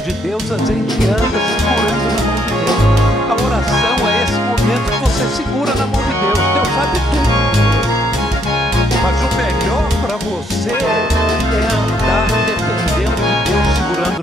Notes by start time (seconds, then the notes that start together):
Already playing: D#5
0.09 F2 D#3 A3 C4, ride
0.39 F2 A2 D#3 A3 C4, hi-hat pedal, ride
0.57 D#3 A3 C4 F4, ride
0.69 F2 C3 D#3 A3 C4
0.88 snare
0.99 F2 A2 D#3 A3 C4, snare, hi-hat pedal
1.18 A3 C4 D#4 F4 A4 C5 F5, kick, crash
1.28 F2 A#2 C#3 F3 G#3 C#4 F4 A#4 C#5 G#5
1.48 snare, ride
1.58 D#2 A#2 C#3 F3 G#3 C#4 F4 A#4 C#5 G#5, hi-hat pedal, ride
1.77 C#3 G#3 A#3 F4, snare, ride
1.88 C#2 A#2 G#3 C#4 F4 G#4 A#4 F5, ride
1.98 snare
2.08 snare
2.18 B1 A#2 F3 G#3 C#4 D#4 F4 G#4 A#4 D#5, hi-hat pedal, ride
2.37 ride
2.47 A#1 A#2 F3 G#3 A#3 C#4 F4 G#4 C#5, ride
2.65 F3 G#3 A#3 C#4 F4 G#4 C#5, muted upright bass stroke, snare, ride
2.77 G#1 A#2 G#3 C#4 F4, hi-hat pedal
2.96 C#3 G#3 A#3 F4, ride
3.07 A#1 A#2 G#3 C#4 F4
3.26 muted upright bass stroke
3.37 C2 A#2 G#3 C#4 F4, hi-hat pedal, ride
3.55 G#3 C#4 F4 G#4 A#4
3.59 F5
3.66 C#2 A#2 C#3 F3 G#3 C#4 F4, ride
3.70 F4 A#4 C#5 G#5
3.96 F2 A#2 C#3 F3 G#3 C#4 F4, hi-hat pedal, ride
4.00 F4 A#4 C#5 G#5
4.26 G#2 A#2 G#3 C#4 F4 G#4 A#4 F5, ride
4.56 A#2 F3 G#3 C#4 F4, hi-hat pedal, ride
4.60 A#3 G#4 C#5
4.76 ride
4.85 A#2 C#3 F3 G#3 C#4 F4, ride
4.89 F4 A#4 C#5 G#5
5.04 G#3 C#4 F4, kick, crash
5.08 C#4 G#4 A#4 F5
5.15 A#2 C3 C#3 G#3 A#3 C#4 F4, hi-hat pedal
5.35 muted upright bass stroke
5.45 A#2 G#3 C#4 F4
5.64 C#3 G#3 A#3 C4, snare
5.74 G#2 A#2 G#3 C#4 F4, snare, hi-hat pedal
5.93 C#3 F3 A#3, kick, crash
5.97 G#4 C#5 F5 A#5
6.04 D#2 D#3 F#3 A#3 C#4 F#4
6.08 A#4 D#5 F#5 C#6
6.33 F#2 D#3 F#3 A#3 C#4 F#4 A#4 D#5 F#5 C#6, hi-hat pedal, ride
6.54 D#3 A#3 C#4 F#4
6.63 C#2 C#3 D#3 F#3 A#3 C#4 F#4 C#5 D#5 A#5, ride
6.83 ride
6.93 C2 D#3 G#3 A#3 C#4 F4 F#4 A#4 C#5 G#5, hi-hat pedal, ride
7.13 C#3 F#3 A#3 F#4 C#5 D#5 A#5, snare, ride
7.23 A#1 A#2 F3 G#3 C#4 F4 A#4 F5 G#5 C#6, ride
7.52 G#1 A#2 F3 G#3 C#4 F4 A#4 F5 G#5 C#6, hi-hat pedal, ride
7.72 F3 A#3 C#4 G#4, ride
7.82 A#1 A#2 C#3 F3 G#3 A#3 C#4 F4, ride
7.86 G#4 C#5 F5 A#5
8.12 C2 A#2 C#3 F3 G#3 C#4 F4 A#4 C#5 G#5, hi-hat pedal, ride
8.16 F4
8.31 G#3 C#4 F4 G#4 A#4 F5, muted upright bass stroke, kick, ride
8.42 C#2 A#2 C#3 F3 G#3 C#4 F4 A#4 C#5 G#5, ride
8.72 A#1 A#2 C#3 F3 G#3 C#4 F4 A#4 C#5 G#5, hi-hat pedal, ride
8.91 C#3 F3 A#3 G#4 C#5 F5 A#5, snare, ride
9.02 C#2 A#2 G#3 C#4 F4
9.20 snare
9.31 C2 A#2 G#3 C#4 F4, hi-hat pedal, ride
9.50 F3 A#3 C#4 G#4, ride
9.61 C#2 A#2 G#3 C#4 F4, snare, ride
9.80 kick
9.90 D#2 A#2 G#3 C#4 F4, hi-hat pedal, ride
10.09 muted upright bass stroke, ride
10.20 F2 A#2 G#3 C#4 F4, ride
10.49 F#2 A#2 G#3 C#4 F4, hi-hat pedal, ride
10.68 C#3 F3 G#3 F4 A#4 C#5 G#5, muted upright bass stroke, ride
10.79 F2 C3 D#3 A3 C4, ride
10.83 F4 C5 D#5 A5
11.10 D#2 F2 C3 D#3 A3 C4 F4 C5 D#5 A5, hi-hat pedal, ride
11.29 snare, ride
11.38 C2 F2 D#3 A3 C4 F4 A4, ride
11.42 D#4 C5 F5
11.50 snare
11.60 snare
11.68 A1 F2 D#3 A3 C4 D#4 F4 A4 D#5, hi-hat pedal, ride
11.86 A3 C4 F4 A4 C5 F5, ride
11.90 D#4
11.97 F1 F2 C3 D#3 A3 C4 F4 C5 D#5 A5, ride
12.27 A#1 F2 C3 D#3 A3 C4 F4 C5 D#5 A5, hi-hat pedal, ride
12.46 muted upright bass stroke, ride
12.56 A1 F2 D#3 A3 C4 F4 A4, ride
12.60 D#4 C5 F5
12.77 snare
12.86 C2 F2 D#3 A3 C4 D#4 F4 A4 D#5, hi-hat pedal, ride
13.05 G#3 A3 C4 C#4 F4 A4 A#4 C5, ride
13.09 D#4 F5
13.16 A#1 A#2 C#3 F3 G#3 C#4 F4 C#5, ride
13.20 A#4 G#5
13.46 C#2 A#2 C#3 F3 G#3 C#4 F4, snare, hi-hat pedal, ride
13.50 F4 A#4 C#5 G#5
13.64 F#3 C#4 D#4 A#4, kick, ride
13.75 D#2 D#3 A#3 C#4 D#4 F#4 A#4 C#5 F#5, ride
13.94 ride
14.05 F#2 D#3 G#3 A#3 C#4 F#4, hi-hat pedal, ride
14.10 F4 A#4 C#5 G#5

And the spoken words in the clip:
de Deus a gente anda segurando na mão de Deus. A oração é esse momento que você segura na mão de Deus. Deus sabe tudo. Mas o melhor para você é andar dependendo de Deus, segurando